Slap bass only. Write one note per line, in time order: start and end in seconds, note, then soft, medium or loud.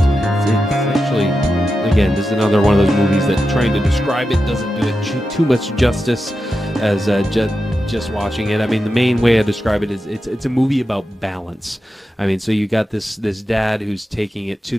0.00 0.16 C#2 medium
0.22 0.63 G#2 medium
0.71 1.45 C#3 loud
1.43 1.64 F2 loud
1.92 2.12 C#2 loud
2.64 2.85 C#2 medium
2.88 3.29 C#3 loud
3.37 3.78 C#2 medium
3.85 4.06 C#3 medium
4.33 4.54 C#2 loud
4.82 5.03 G#2 medium
5.78 5.99 G#1 loud
6.52 6.72 G#1 loud
6.76 7.17 G#2 loud
7.24 7.91 G#1 medium
7.97 8.38 D#2 medium
8.45 9.19 G#2 loud
9.18 9.38 C2 medium
9.66 9.86 G#1 loud
10.39 10.59 G#1 loud
10.63 11.04 G#2 loud
11.11 11.52 G#1 medium
11.59 11.80 G#2 medium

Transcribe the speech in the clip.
it's, it's actually again this is another one of those movies that trying to describe it doesn't do it too, too much justice as uh, ju- just watching it. I mean the main way I describe it is it's it's a movie about balance. I mean so you got this this dad who's taking it to